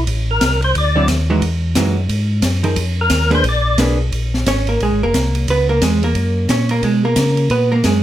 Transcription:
0.07 A1, kick, ride
0.31 A#4
0.41 C2, kick, snare, hi-hat pedal, ride
0.62 C5, ride
0.75 D2 D5, kick, ride
0.96 D3 F#3 C4 E4
1.08 D#2, kick, snare, hi-hat pedal, ride
1.30 E3 G#3 D#4 F#4
1.42 E2, kick, ride
1.75 F#2 E3 G#3 D#4 F#4, kick, snare, hi-hat pedal, ride
2.09 G#2, kick, ride
2.42 F#2, kick, snare, hi-hat pedal, ride
2.63 F3 D#4 G#4 A#4, ride
2.76 F2, kick, ride
3.01 A#4
3.10 D#2, kick, snare, hi-hat pedal, ride
3.31 A#3 D4 G#4 B4, ride
3.35 C5
3.44 A#1, kick, ride
3.49 D5
3.78 B1 A#3 D4 G#4 B4, kick, snare, hi-hat pedal, ride
4.12 A#1, kick, ride
4.34 snare
4.46 G#1 C#4 C#5, kick, snare, hi-hat pedal, ride
4.67 A#3 A#4, ride
4.80 A#1 G#3 G#4, kick, ride
4.91 G#1
5.03 F1 A#3 A#4
5.14 C2, kick, snare, hi-hat pedal, ride
5.35 ride
5.48 C#2 B3 B4, kick, ride
5.69 A#3 A#4
5.82 E2 G#3 G#4, kick, snare, hi-hat pedal, ride
6.03 A#3 A#4, ride
6.15 F#2, kick, ride
6.49 A#2 C#4 C#5, kick, snare, hi-hat pedal, ride
6.69 A#3 A#4, ride
6.83 B2 G#3 G#4, kick, ride
7.05 A#3 A#4
7.16 C#3, kick, snare, hi-hat pedal, ride
7.37 ride
7.50 A#2 B3 B4, kick, ride
7.72 A#3 A#4
7.84 F#2 G#3 G#4, kick, snare, hi-hat pedal, ride

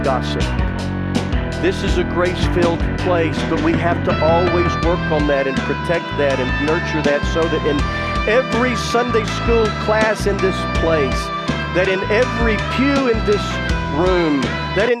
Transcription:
Already playing: D2 D3 E3 A3 B3 D4 B4 G5
0.04 closed hi-hat
0.39 B1 B2 F#3, kick, closed hi-hat
0.57 F#1 F#2 C#3 F#3 F#4 C#5, kick
0.79 closed hi-hat
1.15 snare, closed hi-hat
1.31 E1 E2 B2 E3 B3 B4 G5, kick
1.52 closed hi-hat
1.88 kick, closed hi-hat
2.25 closed hi-hat
2.43 G1 G2 D3 G3, kick
2.62 snare, closed hi-hat
2.80 F#1 F#2 C#3, kick
2.98 G1 G2 D3 G3, closed hi-hat
3.35 E1 E2 B2, snare
3.53 G1 G2 D3, snare
3.72 F#1 F#2 C#3 F#3, high tom
3.91 high tom
4.08 E1 E2 B2 E3 E5, mid tom
4.28 mid tom
4.47 D5, floor tom
4.65 floor tom
4.82 E1 E3 G3 G4 C5 B5, kick, ride
5.19 G3, kick, ride
5.54 D2 E4, snare, ride
5.60 B4
5.93 G3, ride
6.11 A1
6.29 B3 A4, ride
6.49 kick
6.66 D2 E4, ride
7.04 G3 C5, snare, ride
7.23 B1, kick
7.41 E3, ride
7.79 E1 E3 D5, kick, ride
8.15 G3, kick, ride
8.52 D2 E4, snare, ride
8.89 G3, ride
9.09 A1
9.27 B3 E5, ride
9.46 kick
9.64 D2 E4, ride
10.01 G3 E5, snare, ride
10.20 B1, kick
10.38 E3 D5, ride
10.75 E1 E3, kick, ride
11.11 G3, kick, ride
11.48 D2 E4 C5, snare, ride
11.84 G3 B4, ride
12.03 A1
12.22 B3 D5, ride
12.41 kick
12.58 D2 E4 E5, ride
12.96 G3, snare, ride
13.14 B1, kick, snare
13.32 E3, ride
13.51 C5
13.69 E1 E3 B4, kick, ride
14.06 G3 C5, kick, ride
14.42 D2 B4, snare, ride
14.47 E4
14.80 G3, ride

